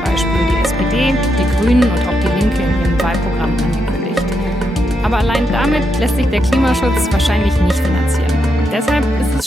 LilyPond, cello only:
\new Staff \with { instrumentName = "Cello" } { \time 4/4 \key g \dorian \tempo 4 = 102 e'4 d'2 d'4 | c'4 bes4 a8 g4. | bes4 d'4. r8 e'4 | d'4 c'4 bes8 a4. | }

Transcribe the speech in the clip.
Beispiel die SPD, die Grünen und auch die Linke in ihrem Wahlprogramm angekündigt. Aber allein damit lässt sich der Klimaschutz wahrscheinlich nicht finanzieren. Deshalb ist es